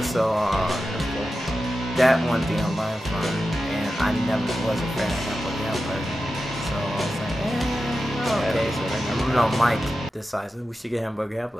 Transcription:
<<
  \new Staff \with { instrumentName = "Distorted electric guitar" } { \clef bass \time 4/4 \key cis \minor \tempo 4 = 95 r8. <a, e a>8. <cis gis cis'>8 r16 <b, fis b>8. <e b e'>8. <a, e>16 | r8. <a, e a>8. <cis gis cis'>8 r16 <b, fis b>8. <b, fis b>8 <a, e>16 <b, fis>16 | <cis, gis, cis>1 | <cis, gis, cis>1 | }
  \new Staff \with { instrumentName = "Distorted electric guitar" } { \clef bass \time 4/4 \key cis \minor r8. <a, e a>8. <cis gis cis'>8 r16 <b, fis b>8. <e b e'>8. <a, e>16 | r8. <a, e a>8. <cis gis cis'>8 r16 <b, fis b>8. <b, fis b>8 <a, e>16 <b, fis>16 | <cis, gis, cis gis e'>4. <cis, gis, cis gis e'>2~ <cis, gis, cis gis e'>8 | <cis, gis, cis gis e'>4. <cis, gis, cis gis e'>2~ <cis, gis, cis gis e'>8 | }
  \new Staff \with { instrumentName = "Distorted electric guitar" } { \clef bass \time 4/4 \key cis \minor r8. <a, e a>8. <cis gis cis'>8 r16 <b, fis b>8. <e b e'>8. <a, e>16 | r8. <a, e a>8. <cis gis cis'>8 r16 <b, fis b>8. <b, fis b>8 <a, e>16 <b, fis>16 | <cis, gis, cis>4. <cis, gis, cis>2~ <cis, gis, cis>8 | <cis, gis, cis>4. <cis, gis, cis>2~ <cis, gis, cis>8 | }
  \new Staff \with { instrumentName = "Fingered electric bass" } { \clef bass \time 4/4 \key cis \minor r8. a,,8. cis,8 r16 b,,8. e,8. a,,16 | r8. a,,8. cis,8 r16 b,,8. b,,8 a,,16 b,,16 | cis,,4 e,,4 gis,,4 a,,4 | cis,,4 e,,4 e,,4 fis,,4 | }
  \new DrumStaff \with { instrumentName = "Drums" } \drummode { \time 4/4 <cymc bd>8 cymc16 bd16 <cymc sn>8 <cymc bd>8 cymc16 bd16 cymc8 <cymc sn>8 cymc16 bd16 | <cymc bd>16 sn16 cymc16 bd16 <cymc sn>8 <cymc bd>8 cymc16 bd16 cymc8 <cymc sn>8 bd16 sn16 | <cymc bd>8 cymc8 <cymc sn>8 cymc8 cymc16 sn16 <cymc bd>8 <cymc sn>8 <cymc bd>16 sn16 | <cymc bd>8 cymc8 <cymc sn>8 cymc8 cymc8 <cymc bd>8 <cymc sn>8 <cymc bd>8 | }
>>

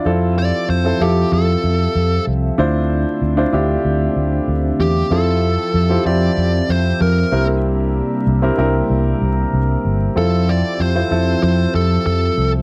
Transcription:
<<
  \new Staff \with { instrumentName = "Lead electric guitar" } { \time 4/4 \key f \major \tempo 4 = 95 r8 d''8 c''8 g'8 a'4. r8 | r2. r8 g'8 | a'4. d''4 c''8 bes'8. r16 | r1 |
a'8 d''8 c''4 c''8 a'8 a'8. r16 | }
  \new Staff \with { instrumentName = "Grand piano" } { \time 4/4 \key f \major <c' e' f' a'>4 r16 <c' e' f' a'>16 <c' e' f' a'>4. r4 | <d' e' f' c''>4 r16 <d' e' f' c''>16 <d' e' f' g'>4. r4 | <c' e' f' a'>4 r16 <c' e' f' g'>16 <c' e' f' g'>4. r8 <c' e' g' bes'>8~ | <c' e' g' bes'>4 r16 <c' e' g' bes'>16 <c' e' g' bes'>4. r4 |
<c' e' f' a'>4 r16 <c' e' f' c''>16 <c' e' f' a'>4. r4 | }
  \new Staff \with { instrumentName = "Analog synth pad" } { \time 4/4 \key f \major << { e''1~ | e''1 | e''2.~ e''8 bes8~ | bes1 |
r1 | } \\ { <f c' g' a'>1 | <d a d'>1 | <f g' a''>2.~ <f g' a''>8 <c g d'>8~ | <c g d'>1 |
<f c' g' a'>1 | } >> }
  \new Staff \with { instrumentName = "Fingered electric bass" } { \clef bass \time 4/4 \key f \major f,4 f,8 f,8 f,8 f,8 f,8 c,8 | d,4 d,8 d,8 d,8 d,8 d,8 e,8 | f,4 f,8 f,8 f,8 f,8 f,8 c,8~ | c,4 c,8 c,8 c,8 c,8 c,8 g,,8 |
f,4 f,8 f,8 f,8 f,8 f,8 c,8 | }
>>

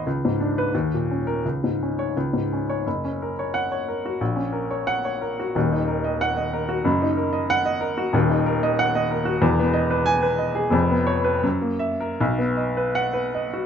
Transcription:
\new Staff \with { instrumentName = "Upright piano" } { \time 2/4 \key fis \major \tempo 4 = 89 << { r8. b'16 r8. ais'16 | r8. cis''16 r8. cis''16 | r4 fis''8 r8 | r4 fis''8 r8 |
r4 fis''8 r8 | r4 fis''8 r8 | \key b \major r4 fis''8 r8 | r4 gis''8 r8 |
r8 cis''8 r8 e''8 | r4 fis''8 r8 | } \\ { cis,16 gis,16 d'8 dis,16 ais,16 cis'8 | cis,16 gis,16 cis'8 cis,16 gis,16 cis'8 | fis,,16 cis'16 ais'16 cis''8 cis''16 ais'16 fis'16 | ais,,16 cis'16 ais'16 cis''8 cis''16 ais'16 fis'16 |
<dis,, dis,>16 dis'16 ais'16 dis''8 dis''16 ais'16 fis'16 | <fis,, fis,>16 dis'16 ais'16 dis''8 dis''16 ais'16 fis'16 | <dis,, dis,>16 dis'16 ais'16 dis''8 dis''16 ais'16 fis'16 | <e,, e,>16 b16 dis''16 b'8 b'16 dis''16 gis'16 |
<eis,, eis,>16 b8 b'16 fis,16 ais8 ais'16 | b,,16 b16 dis''16 b'8 b'16 dis''16 fis'16 | } >> }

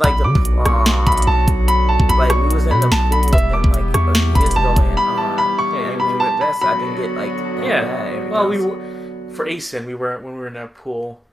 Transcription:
<<
  \new Staff \with { instrumentName = "Grand piano" } { \time 4/4 \key b \minor \tempo 4 = 146 b''8 d'''4 cis'''4 b''8 a''8 r8 | b''8 a''8 b''8 cis'''4 b''8 a''8 b''8 | e''8 d'''4 cis'''4 b''8 a''8 r8 | b''8 a''8 b''8 cis'''4 b''8 a''8 b''8 |
b''2. r4 | r1 | }
  \new Staff \with { instrumentName = "Woodwind section" } { \clef bass \time 4/4 \key b \minor << { <d fis fis'>1~ | <d fis fis'>1 | <e g g'>1~ | <e g g'>1 |
<d fis b fis'>1~ | <d fis b fis'>1 | } \\ { b1~ | b1~ | b1~ | b1 |
r1 | r1 | } >> }
  \new Staff \with { instrumentName = "808-style bass" } { \clef bass \time 4/4 \key b \minor b,,8 d16 b,,8. b,,4 b,,8 b,,8 b,,8~ | b,,8. b,,16 b,,4. b,8 b,,4 | e,,8. e,,8. e,4 e,,8 e,,8 e,,8 | r1 |
r1 | r1 | }
  \new DrumStaff \with { instrumentName = "Drums" } \drummode { \time 4/4 <hh bd>8. bd16 hh8 <hh ss>8 <hh sn>8 <hh bd>32 hh32 hh32 hh32 r8 <hh bd>8 | hh8. bd16 hh8 <hh ss>8 hh8. hh16 sn8 hh16 hh32 hh32 | <hh bd>32 hh8 r32 bd16 hh8 <hh ss>8 <hh sn>8 <hh bd>32 hh32 hh32 hh32 r8 <hh bd>8 | r4 r4 r4 r4 |
r4 r4 r4 r4 | r4 r4 r4 r4 | }
>>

